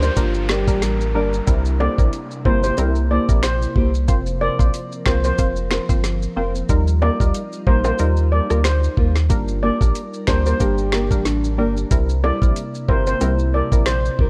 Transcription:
Already playing: D2 G3 D4 A#4, downlifter
0.02 D4 G4 A#4 C5 D5, maracas
0.16 G1 G3 A#3 D4 F4 A#4, kick, closed hi-hat, maracas
0.34 muted nylon-string guitar stroke, maracas
0.49 D4 G4 A#4 D5, finger snap, snare
0.67 A1 G3 A#3 D4 A#4, kick, maracas
0.82 A#4, snare, closed hi-hat, maracas
1.01 maracas
1.15 G1 G3 A#3 D4 G4 A#4 D5
1.33 maracas
1.47 C2 C3 G3 A#3 C4 E4 A#4, kick, closed hi-hat, maracas
1.65 maracas
1.80 A#3 E4 G4 C5 D5, high timbale
1.98 A#1 G3 C4 E4 A#4, kick, maracas
2.13 closed hi-hat, maracas
2.31 maracas
2.45 G1 G3 A#3 C4 E4 G4 A#4 C5, kick
2.63 A#3 E4 G4 C5, maracas
2.77 C2 G3 C4 E4 A#4, closed hi-hat, high timbale, maracas
2.95 maracas
3.10 A#3 E4 G4 C5 D5
3.28 A#1 G3 C4 E4 A#4, kick, maracas
3.43 C5, finger snap, snare, closed hi-hat, maracas
3.62 maracas
3.76 C2 A#3 E4 G4 C5, kick
3.94 maracas
4.08 F1 F3 A#3 C4 F4 A#4 C5, kick, closed hi-hat, maracas
4.26 maracas
4.41 C4 F4 A#4 C5 D5
4.59 A#1 A#3 C4 F4 C5, kick, maracas
4.74 closed hi-hat, maracas
4.92 maracas
5.06 C2 A#3 C4 F4 A#4 C5, finger snap, kick, snare
5.24 C4 F4 A#4 C5, maracas
5.38 F1 A#3 C4 F4 C5, kick, closed hi-hat, maracas
5.57 muted nylon-string guitar stroke, maracas
5.71 C4 F4 A#4 C5, finger snap, snare
5.89 G1 A#3 C4 F4 C5, kick, maracas
6.04 snare, closed hi-hat, maracas
6.23 maracas
6.36 F1 A#3 C4 F4 A#4 C5
6.55 maracas
6.69 D#2 G3 D#4 F4 A#4, kick, closed hi-hat, maracas
6.87 maracas
7.01 G3 A#3 F4 A#4 D5, high timbale
7.20 D2 G3 D#4 F4 A#4, kick, maracas
7.34 closed hi-hat, maracas
7.52 maracas
7.67 A#1 G3 A#3 D#4 F4 A#4 C5, kick
7.85 G3 A#3 F4 A#4 C5, high timbale, maracas
7.99 D#2 G3 D#4 F4 A#4, closed hi-hat, maracas
8.17 maracas
8.32 G3 A#3 F4 A#4 D5
8.50 D2 G3 A#3 D#4 F4 A#4, cross-stick, maracas
8.64 C5, finger snap, snare, closed hi-hat, maracas
8.83 maracas
8.97 D#2 G3 A#3 F4 A#4, kick
9.15 snare, maracas
9.29 G1 G3 A#3 D4 A#4, kick, closed hi-hat, maracas
9.48 maracas
9.62 A#3 D4 G4 A#4 D5
9.81 A#1 G3 A#3 D4 A#4, kick, maracas
9.95 closed hi-hat, maracas
10.14 maracas
10.27 D2 G3 A#3 D4 G4 A#4 C5, finger snap, kick, snare
10.46 A#3 D4 G4 A#4 C5, maracas
10.60 G1 G3 A#3 D4 G4 A#4, kick, closed hi-hat, maracas
10.78 muted nylon-string guitar stroke, maracas
10.93 A#3 D4 G4 A#4, finger snap, snare
11.11 A1 G3 A#3 D4 A#4, kick, maracas
11.26 D4, snare, closed hi-hat, maracas
11.44 maracas
11.58 G1 G3 A#3 D4 G4 A#4
11.77 maracas
11.91 C2 C3 G3 A#3 C4 E4 A#4, kick, closed hi-hat, maracas
12.09 maracas
12.23 G3 C4 E4 A#4 D5, high timbale
12.41 A#1 G3 C4 E4 A#4, kick, maracas
12.56 closed hi-hat, maracas
12.75 maracas
12.88 G1 G3 C4 E4 A#4 C5, kick
13.07 G3 C4 E4 A#4 C5, maracas
13.21 C2 G3 C4 E4 A#4, closed hi-hat, high timbale, maracas
13.39 maracas
13.53 G3 C4 E4 A#4 D5
13.72 A#1 G3 C4 E4 A#4, kick, maracas
13.86 C5, finger snap, snare, closed hi-hat, maracas
14.05 maracas
14.19 C2 G3 C4 E4 A#4, kick

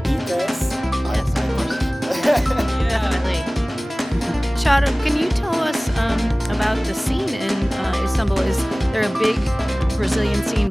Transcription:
0.05 C2 E3 C4 G4, kick, closed hi-hat, tambourine
0.18 snare, tambourine
0.27 C4 E4 G4 C5, closed hi-hat, tambourine
0.39 E4, closed hi-hat, tambourine
0.49 snare, clap, closed hi-hat, tambourine
0.61 C4 E4 G4 C5, kick, tambourine
0.71 C4, snare, closed hi-hat, tambourine
0.83 C2 E4, tambourine
0.92 C4 D6, closed hi-hat, tambourine
1.05 C4 E4 G4 C5, tambourine
1.14 kick, closed hi-hat, tambourine
1.27 kick, tambourine
1.36 C4 E4 G4 C5, snare, clap, closed hi-hat, tambourine
1.49 A#4, tambourine
1.58 E4, snare, closed hi-hat, tambourine
1.70 C4 E4 G4 C5 G6, snare, tambourine
1.80 C2 C4 A4, kick, closed hi-hat, tambourine
1.93 tambourine
2.02 C4 E4 G4 C5, snare, closed hi-hat, tambourine
2.15 E4, tambourine
2.23 snare, clap, open hi-hat, tambourine
2.36 C4 E4 G4 C5, kick, tambourine
2.46 C4 E6, kick, closed hi-hat, tambourine
2.58 C2 E4, snare, tambourine
2.68 C4, closed hi-hat, tambourine
2.80 C4 E4 G4 C5, kick, tambourine
2.89 closed hi-hat, tambourine
3.02 snare, tambourine
3.11 C4 E4 G4 C5, snare, clap, closed hi-hat, tambourine
3.24 A#4, snare, tambourine
3.34 E4, closed hi-hat, tambourine
3.46 A#3 D4 F4 A#4, snare, tambourine
3.56 A#1 D3 A#3 F4, kick, closed hi-hat, tambourine
3.68 snare, tambourine
3.77 A#3 D4 F4 A#4, closed hi-hat, tambourine
3.90 E4, closed hi-hat, tambourine
3.99 snare, clap, closed hi-hat, tambourine
4.12 A#3 D4 F4 A#4, kick, tambourine
4.21 A#3, snare, closed hi-hat, tambourine
4.34 A#1 D4, tambourine
4.43 A#3, closed hi-hat, tambourine
4.55 A#3 D4 F4 A#4, tambourine
4.65 kick, closed hi-hat, tambourine
4.77 kick, tambourine
4.87 A#3 D4 F4 A#4, snare, clap, closed hi-hat, tambourine
4.99 A4, tambourine
5.09 E4, snare, closed hi-hat, tambourine
5.21 A#3 D4 F4 A#4, snare, tambourine
5.30 A#1 A#3, kick, closed hi-hat, tambourine
5.43 tambourine
5.52 A#3 D4 F4 A#4, snare, closed hi-hat, tambourine
5.65 E4, tambourine
5.74 snare, clap, open hi-hat, tambourine
5.87 A#3 D4 F4 A#4, kick, tambourine
5.96 A#3, kick, closed hi-hat, tambourine
6.09 A#1 D4, snare, tambourine
6.18 A#3, closed hi-hat, tambourine
6.30 A#3 D4 F4 A#4, kick, tambourine
6.40 A#3 D4 F4 A#4, closed hi-hat, tambourine
6.52 snare, tambourine
6.61 snare, clap, closed hi-hat, tambourine
6.74 A#3 D4 F4 A4 A#4, snare, tambourine
6.84 E4, closed hi-hat, tambourine
6.97 snare, tambourine
7.06 C2 C3 G3 C4 E4, kick, closed hi-hat, tambourine
7.18 snare, tambourine
7.27 C4 E4 G4 C5, closed hi-hat, tambourine
7.40 E4, closed hi-hat, tambourine
7.49 snare, clap, closed hi-hat, tambourine
7.62 C4 E4 G4 C5, kick, tambourine
7.71 C4, snare, closed hi-hat, tambourine
7.84 C2 E4, tambourine
7.93 C4 D6, closed hi-hat, tambourine
8.06 C4 E4 G4 C5, tambourine
8.15 kick, closed hi-hat, tambourine
8.28 kick, tambourine
8.37 C4 E4 G4 C5, snare, clap, closed hi-hat, tambourine
8.49 A#4, tambourine
8.58 E4, snare, closed hi-hat, tambourine
8.71 C4 E4 G4 C5, snare, tambourine
8.80 C2 C4, kick, closed hi-hat, tambourine
8.93 tambourine
9.02 C4 E4 G4 C5, snare, closed hi-hat, tambourine
9.15 E4 D6, tambourine
9.24 D6, snare, clap, open hi-hat, tambourine
9.36 C4 E4 G4 C5, kick, tambourine
9.46 C4, kick, closed hi-hat, tambourine
9.59 C2 E4, snare, tambourine
9.68 C4, closed hi-hat, tambourine
9.81 C4 E4 G4 C5, kick, tambourine
9.89 closed hi-hat, tambourine
10.02 snare, tambourine
10.11 C4 E4 G4 C5, snare, clap, closed hi-hat, tambourine
10.25 A#4, snare, tambourine
10.34 E4, closed hi-hat, tambourine
10.46 A#3 D4 F4 A#4, snare, tambourine
10.55 A#1 D3 A#3 F4, kick, closed hi-hat, tambourine

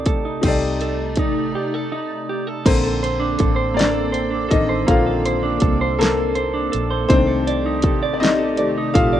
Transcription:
Already playing: C3 A3 C4 D#4 G4 A4 D5
0.06 A#1 A4, kick, closed hi-hat
0.25 D#4
0.41 C2 C3 A3 C4 D#4 G4 D5, kick, closed hi-hat, crash
0.45 A4 D5
0.81 A4, closed hi-hat
1.16 A1 D#4, kick, closed hi-hat
1.55 G4
1.74 A4
1.92 D#4
2.29 G4
2.47 A4
2.65 A#1 D3 A#3 C4 A4 C5, kick, closed hi-hat, crash
2.83 A4
3.03 C5, closed hi-hat
3.20 D4
3.38 A1 A4, kick, closed hi-hat
3.56 C5
3.74 A#3 D5
3.79 D4, snare, closed hi-hat
3.93 A4
4.12 C5, closed hi-hat
4.30 D4
4.49 A1 A4 D#5, kick, closed hi-hat
4.53 D#3
4.69 C5
4.87 A#1 D3 A#3 C4 F4 A4 F5, kick, closed hi-hat
5.06 A4
5.25 C5, closed hi-hat
5.43 D4
5.60 C2 A4, kick, closed hi-hat
5.81 C5
5.99 A#3 A4, snare, closed hi-hat
6.17 A4
6.35 C5, closed hi-hat
6.54 D4
6.72 A#1 A4, closed hi-hat
6.90 C5
7.09 C2 C3 D#3 A3 C4 D4 G4 C5, kick, closed hi-hat
7.27 A4
7.47 D5, closed hi-hat
7.66 D#4
7.82 A1 A4, kick, closed hi-hat
8.03 D5
8.14 D5
8.20 C4 D#4 D#5, closed hi-hat
8.25 snare
8.39 A4
8.57 D#3 A3 D5, closed hi-hat
8.78 D#4
8.94 A#1 F4 A4 F5, kick, closed hi-hat
9.13 D5

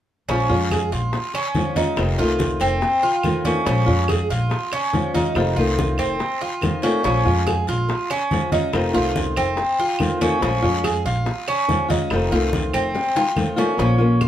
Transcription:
0.29 A#1 F3 G#3 C#4 F4, high bongo, high conga, long guiro
0.49 F2 G#3 C#4 F4, high bongo, high conga
0.70 G#4, high bongo, high conga, short guiro, claves
0.92 A#1 F4, high bongo, high conga, short guiro
1.13 muted nylon-string guitar stroke, high bongo, high conga, long guiro
1.34 C#4, high bongo, high conga, claves
1.55 F3 G#3 C#4 F4, high bongo, low bongo, high conga, short guiro
1.75 G#3 C#4 D#4 F4, high conga, short guiro
1.96 F1 C3 D#3 A3 C4 F4, high bongo, high conga, long guiro, claves
2.18 C2 D#3 A3 C4 F4, high bongo, high conga
2.39 high bongo, high conga, short guiro
2.60 F1 C4, high bongo, high conga, short guiro, claves
2.81 muted nylon-string guitar stroke, high bongo, high conga, long guiro
3.03 F4, high bongo, high conga
3.23 D#3 A3 C4 F4, high bongo, low bongo, high conga, short guiro, claves
3.45 D#3 A3 C4 C#4 F4, high conga, short guiro
3.65 A#1 F3 G#3 C#4 F4, high bongo, high conga, long guiro
3.86 F2 G#3 C#4 F4, high bongo, high conga
4.08 G#4, high bongo, high conga, short guiro, claves
4.29 A#1 F4, high bongo, high conga, short guiro
4.50 muted nylon-string guitar stroke, high bongo, high conga, long guiro
4.72 C#4, high bongo, high conga, claves
4.93 F3 G#3 C#4 F4, high bongo, low bongo, high conga, short guiro
5.14 G#3 C#4 D#4 F4, high conga, short guiro
5.34 F1 C3 D#3 A3 C4 F4, high bongo, high conga, long guiro, claves
5.56 C2 D#3 A3 C4 F4, high bongo, high conga
5.78 high bongo, high conga, short guiro
5.98 F1 C4, high bongo, high conga, short guiro, claves
6.20 muted nylon-string guitar stroke, high bongo, high conga, long guiro
6.41 F4, high bongo, high conga
6.61 D#3 A3 C4 F4, high bongo, low bongo, high conga, short guiro, claves
6.82 D#3 A3 C4 C#4 F4, short guiro
7.03 A#1 F3 G#3 C#4 F4, high bongo, high conga, long guiro
7.25 F2 G#3 C#4 F4, high bongo, high conga
7.46 G#4, high bongo, high conga, short guiro, claves
7.67 A#1 F4, high bongo, high conga, short guiro
7.88 muted nylon-string guitar stroke, high bongo, high conga, long guiro
8.10 C#4, high bongo, high conga, claves
8.31 F3 G#3 C#4 F4, high bongo, low bongo, high conga, short guiro
8.52 G#3 C#4 D#4 F4, high conga, short guiro
8.73 F1 C3 D#3 A3 C4 F4, high bongo, high conga, long guiro, claves
8.94 C2 D#3 A3 C4 F4, high bongo, high conga
9.16 high bongo, high conga, short guiro
9.36 F1 C4, high bongo, high conga, short guiro, claves
9.57 muted nylon-string guitar stroke, high bongo, high conga, long guiro
9.79 F4, high bongo, high conga
9.99 D#3 A3 C4 F4, high bongo, low bongo, high conga, short guiro, claves
10.21 D#3 A3 C4 C#4 F4, high conga, short guiro
10.41 A#1 F3 G#3 C#4 F4, high bongo, high conga, long guiro
10.62 F2 G#3 C#4 F4, high bongo, high conga
10.84 G#4, high bongo, high conga, short guiro, claves
11.05 A#1 F4, high bongo, high conga, short guiro
11.26 muted nylon-string guitar stroke, high bongo, high conga, long guiro
11.48 C#4, high bongo, high conga, claves
11.68 F3 G#3 C#4 F4, high bongo, low bongo, high conga, short guiro
11.88 G#3 C#4 D#4 F4, high conga, short guiro
12.10 F1 C3 D#3 A3 C4 F4, high bongo, high conga, long guiro, claves
12.31 C2 D#3 A3 C4 F4, high bongo, high conga
12.53 high bongo, high conga, short guiro
12.73 F1 C4, high bongo, high conga, short guiro, claves
12.95 muted nylon-string guitar stroke, high bongo, high conga, long guiro
13.15 F4, low bongo, high conga
13.36 D#3 A3 C4 F4, low bongo, high conga, short guiro, claves
13.56 D#3 A3 C4 C#4 F4, low bongo, short guiro
13.77 A#1 F3 A#3 C#4 F4, high bongo, high conga
13.98 A#3 C#4 F4, high bongo, high conga
14.21 F4, high bongo, high conga, claves

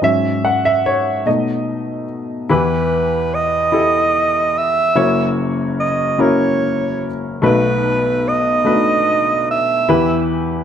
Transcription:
0.02 G#2 F#3 C#4 E5
0.45 F#5
0.65 E5
0.86 C#5
1.25 B2 A3 D#4 D#5
2.49 E2 E3 E4 G4 B4
3.34 D#5
3.72 E4 G4 A4
4.58 E5
4.95 F#1 F#2 A#3 C#4 E4 F#4 C#5
5.80 D#5
6.18 A#3 C#4 E4 F#4 A#4 C#5
7.42 B1 B2 A3 B3 D#4 F#4 B4
8.28 D#5
8.64 A3 B3 D4 F#4 B4
8.72 D#4
9.51 E5
9.89 E2 E3 E4 G4 B4

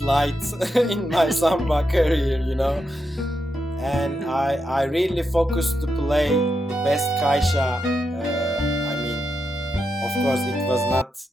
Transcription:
Already playing: A1 A#3 E4 A#4 E5
0.42 A#1 G3
0.82 A#3
1.20 E4
1.59 C2 C3 E4
2.76 D2 G3
3.17 A#3
3.54 E4
3.92 E2 C3 E4
5.09 C2 G3
5.49 A#3
5.87 E4
6.26 G2 G3 B3 B4
6.69 F#5
7.41 F2 G3
7.47 F5
7.83 B3 D#5
8.21 D4 F5
8.58 D2 G2 D4
9.74 G2 G3 G5
10.15 B3
10.52 D4 A5
10.90 F2 F3 G4

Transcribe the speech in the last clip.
light in my samba career you know Mm. and i i really focused to play the best caixa uh, i mean of course it was not